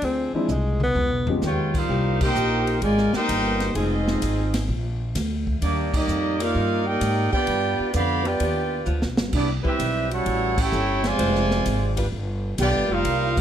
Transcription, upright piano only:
0.34 0.48 F3 medium
0.34 0.48 G#3 medium
0.34 0.48 C4 medium
0.34 0.48 D4 medium
0.34 0.48 E4 medium
1.28 1.41 F3 medium
1.28 1.41 G#3 medium
1.28 1.41 B3 medium
1.28 1.41 C#4 medium
1.28 1.41 G4 medium

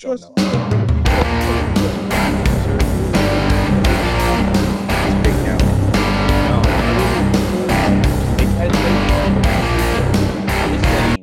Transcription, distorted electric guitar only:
1.06 1.22 C2 medium
1.06 1.23 G2 medium
1.23 1.57 A#2 loud
1.23 1.58 F3 loud
1.23 1.58 A#3 loud
1.59 1.86 C2 medium
1.59 1.87 G2 medium
2.11 2.26 C2 medium
2.11 2.27 G2 medium
2.27 2.44 C2 medium
2.27 2.45 G2 medium
2.46 2.74 C2 medium
2.46 2.74 G2 medium
2.80 3.08 C2 medium
2.80 3.08 G2 medium
3.14 3.66 G2 medium
3.14 3.66 D3 loud
3.14 3.67 G3 loud
3.67 3.84 C2 medium
3.67 3.85 G2 medium
3.85 4.01 C2 medium
3.85 4.02 G2 medium
4.02 4.36 A#2 loud
4.02 4.37 F3 loud
4.02 4.37 A#3 loud
4.37 4.65 C2 medium
4.37 4.65 G2 medium
4.89 5.05 C2 medium
4.89 5.06 G2 loud
5.07 5.24 C2 medium
5.07 5.24 G2 medium
5.25 5.53 C2 medium
5.25 5.53 G2 medium
5.60 5.88 C2 medium
5.60 5.88 G2 medium
5.94 6.46 G2 medium
5.94 6.46 D3 loud
5.94 6.47 G3 loud
6.47 6.62 C2 medium
6.47 6.63 G2 medium
6.63 6.80 C2 medium
6.63 6.81 G2 medium
6.80 7.15 A#2 loud
6.80 7.15 F3 loud
6.80 7.16 A#3 loud
7.15 7.44 C2 medium
7.15 7.45 G2 medium
7.69 7.85 C2 medium
7.69 7.86 G2 medium
7.86 8.02 C2 medium
7.86 8.03 G2 medium
8.04 8.32 C2 medium
8.04 8.32 G2 medium
8.39 8.67 C2 medium
8.39 8.68 G2 medium
8.73 9.25 G2 medium
8.73 9.26 D3 medium
8.73 9.26 G3 loud
9.26 9.42 C2 medium
9.26 9.43 G2 medium
9.43 9.60 C2 medium
9.43 9.61 G2 medium
9.61 9.95 A#2 loud
9.61 9.96 F3 loud
9.61 9.96 A#3 loud
9.95 10.24 C2 medium
9.95 10.24 G2 medium
10.48 10.65 C2 medium
10.48 10.65 G2 medium
10.66 10.82 C2 medium
10.66 10.83 G2 medium
10.83 11.16 D#2 loud
10.83 11.16 A#2 loud
10.83 11.16 D#3 loud

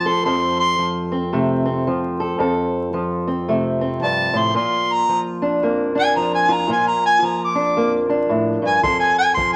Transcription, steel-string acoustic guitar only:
0.00 0.25 F2 medium
0.00 0.78 F3 medium
0.00 1.33 A3 medium
0.00 1.11 C4 medium
0.06 0.25 A4 medium
0.26 2.37 F2 medium
0.26 2.19 A4 medium
0.78 1.87 F3 medium
1.12 1.64 C4 medium
1.33 1.86 C3 medium
1.33 2.38 A3 medium
1.66 3.27 C4 medium
1.87 2.93 F3 medium
2.20 2.38 A4 medium
2.39 4.00 F2 medium
2.39 4.52 A4 medium
2.94 5.08 F3 medium
3.28 3.80 C4 medium
3.48 4.53 C3 medium
3.48 4.53 A3 medium
3.81 4.55 C4 medium
4.02 4.33 G2 medium
4.33 4.55 A2 medium
4.54 5.62 A#2 medium
4.54 6.48 F4 medium
5.09 6.16 F3 medium
5.42 5.94 D4 medium
5.62 6.70 F2 medium
5.62 6.68 A#3 medium
5.95 6.67 D4 medium
6.16 7.22 F3 medium
6.49 6.69 F4 medium
6.68 7.76 A#2 medium
6.68 8.83 F4 medium
7.22 9.36 F3 medium
7.55 8.08 D4 medium
7.76 8.29 F2 medium
7.76 8.82 A#3 medium
8.09 8.81 D4 medium
8.29 8.62 A2 medium
8.62 8.83 G2 medium
8.83 9.55 F2 medium
8.83 9.55 A4 medium
9.37 9.55 F3 medium

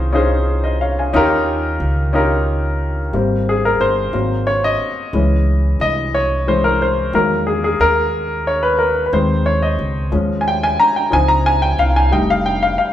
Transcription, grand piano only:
0.00 1.15 D#3 medium
0.00 0.13 C#4 medium
0.00 0.13 D#4 medium
0.00 0.13 F4 medium
0.00 0.15 G#4 medium
0.00 0.15 C5 loud
0.13 0.99 C#4 medium
0.13 0.99 D#4 medium
0.13 1.00 F4 medium
0.13 1.00 G#4 medium
0.13 0.48 C5 medium
0.64 0.80 C5 soft
0.64 0.80 D#5 medium
0.81 0.97 C#5 medium
0.81 0.97 F5 medium
0.99 1.30 F5 soft
0.99 1.30 G#5 medium
1.13 2.10 D#3 medium
1.13 2.00 C#4 medium
1.13 2.00 D#4 medium
1.13 2.00 F4 medium
1.13 2.01 G4 medium
1.13 2.01 A#4 loud
2.13 2.99 C#4 medium
2.13 3.00 D#4 medium
2.13 3.00 F4 medium
2.13 3.00 G4 medium
2.13 3.01 A#4 medium
3.13 4.09 G3 soft
3.13 4.10 A#3 soft
3.13 4.10 C4 medium
3.49 3.65 G#4 medium
3.65 3.82 A#4 medium
3.81 4.49 C5 medium
4.13 5.09 F#3 soft
4.13 5.09 A#3 soft
4.13 5.10 C4 soft
4.47 4.64 C#5 medium
4.64 5.60 D#5 medium
5.14 5.58 E3 soft
5.14 5.58 G#3 soft
5.14 5.58 C#4 medium
5.81 6.15 D#5 medium
6.14 6.48 C#5 medium
6.47 6.77 E3 soft
6.47 6.77 G#3 soft
6.47 6.77 C#4 soft
6.47 6.65 C5 medium
6.64 6.81 A#4 medium
6.82 7.15 C5 medium
7.14 8.09 D#3 soft
7.14 8.09 F#3 soft
7.14 8.10 G#3 soft
7.14 8.10 A#3 medium
7.14 7.48 A#4 medium
7.47 7.62 G#4 medium
7.64 7.81 G#4 medium
7.81 8.49 A#4 medium
8.47 8.64 C#5 medium
8.63 8.78 B4 medium
8.79 9.06 A#4 medium
9.06 9.13 B4 medium
9.13 10.09 D#3 soft
9.13 10.09 G#3 soft
9.13 10.09 C4 medium
9.13 9.47 C5 medium
9.46 9.63 C#5 medium
9.62 9.94 D#5 medium
10.12 11.08 F3 soft
10.12 11.09 G#3 soft
10.12 11.09 C#4 medium
10.41 10.46 G#5 medium
10.48 10.62 G5 medium
10.63 10.80 G#5 medium
10.80 10.95 A#5 medium
10.96 11.13 G5 medium
11.10 12.07 F3 soft
11.10 12.08 C4 soft
11.10 12.08 D#4 medium
11.10 11.30 G#5 medium
11.28 11.46 A#5 medium
11.46 11.63 G#5 medium
11.62 11.78 G5 medium
11.79 11.96 F5 medium
11.96 12.13 G#5 medium
12.11 12.56 G3 soft
12.11 12.56 A3 soft
12.11 12.57 D#4 medium
12.11 12.28 G5 medium
12.30 12.47 F5 medium
12.46 12.61 G5 medium
12.63 12.77 F5 medium
12.78 12.93 F5 medium

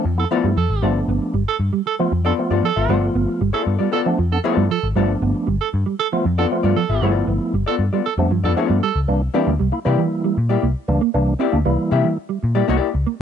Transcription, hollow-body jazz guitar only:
0.31 0.46 B3 medium
0.31 0.46 F4 medium
0.31 0.47 A4 loud
0.31 0.47 D5 medium
0.82 0.98 B3 medium
0.82 0.98 F4 medium
0.82 0.98 A4 medium
0.82 0.98 D5 medium
2.25 2.40 B3 medium
2.25 2.40 F4 medium
2.25 2.40 A4 medium
2.25 2.40 D5 medium
2.51 2.66 B3 medium
2.51 2.66 F4 medium
2.51 2.66 A4 medium
2.51 2.66 D5 medium
2.76 2.87 B3 soft
2.76 2.88 F4 medium
2.76 2.88 A4 medium
2.76 2.88 E5 medium
2.88 3.04 B3 medium
2.88 3.04 F4 medium
2.88 3.05 A4 medium
2.88 3.05 D5 medium
3.53 3.75 B3 medium
3.53 3.74 F4 medium
3.53 3.74 A4 medium
3.53 3.74 D5 medium
3.79 3.91 B3 soft
3.79 3.91 F4 medium
3.79 3.91 A4 medium
3.79 3.91 D5 medium
3.92 4.07 B3 medium
3.92 4.08 F4 medium
3.92 4.08 A4 loud
3.92 4.08 D5 medium
4.44 4.64 B3 medium
4.44 4.64 F4 loud
4.44 4.65 A4 loud
4.44 4.65 D5 loud
4.96 5.11 B3 medium
4.96 5.11 F4 medium
4.96 5.12 A4 medium
4.96 5.12 D5 medium
6.38 6.54 B3 medium
6.38 6.53 F4 medium
6.38 6.53 A4 medium
6.38 6.53 D5 medium
6.63 6.79 B3 medium
6.63 6.79 F4 medium
6.63 6.79 A4 medium
6.63 6.78 D5 medium
6.90 7.01 B3 soft
6.90 7.01 F4 medium
6.90 7.02 A4 medium
6.90 7.01 E5 medium
7.02 7.22 B3 medium
7.02 7.23 F4 medium
7.02 7.23 A4 medium
7.02 7.23 D5 medium
7.66 7.82 B3 medium
7.66 7.82 F4 medium
7.66 7.82 A4 medium
7.66 7.82 D5 medium
7.93 8.05 B3 medium
7.93 8.05 F4 medium
7.93 8.05 A4 medium
7.93 8.04 D5 medium
8.44 8.56 B3 medium
8.44 8.56 F4 medium
8.44 8.57 A4 medium
8.44 8.57 D5 medium
8.57 8.77 B3 medium
8.57 8.77 F4 medium
8.57 8.78 A4 medium
8.57 8.78 D5 loud
9.34 9.49 A#3 medium
9.34 9.49 E4 medium
9.34 9.49 G4 medium
9.34 9.50 D5 loud
9.85 10.00 A#3 medium
9.85 10.01 E4 medium
9.85 10.01 G4 medium
9.85 10.01 D5 medium
10.49 10.65 A#3 medium
10.49 10.65 E4 medium
10.49 10.65 G4 medium
10.49 10.65 D5 medium
11.40 11.55 A#3 medium
11.40 11.55 E4 medium
11.40 11.55 G4 medium
11.40 11.55 D5 loud
11.91 12.06 A#3 medium
11.91 12.07 E4 medium
11.91 12.07 G4 medium
11.91 12.07 E5 medium
12.55 12.67 A#3 medium
12.55 12.67 E4 medium
12.55 12.68 G4 medium
12.55 12.68 D5 loud
12.68 12.88 A#3 loud
12.68 12.89 E4 loud
12.68 12.89 G4 medium
12.68 12.89 D5 loud

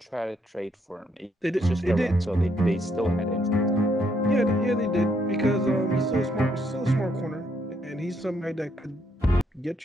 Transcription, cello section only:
1.62 1.70 F2 soft
1.86 1.94 F2 soft
2.10 2.18 F2 soft
2.34 2.42 F2 soft
2.58 2.66 F2 soft
3.06 3.14 F2 soft
3.53 3.61 G#2 soft
3.77 3.85 G#2 soft
4.01 4.09 G#2 soft
4.25 4.33 G#2 soft
4.48 4.56 G#2 soft
4.96 5.04 G#2 soft
5.43 5.51 C3 soft
5.67 5.75 C3 soft
5.91 5.99 C3 soft
6.14 6.22 C3 soft
6.38 6.46 C3 medium
6.86 6.94 C3 soft
9.24 9.41 F2 soft

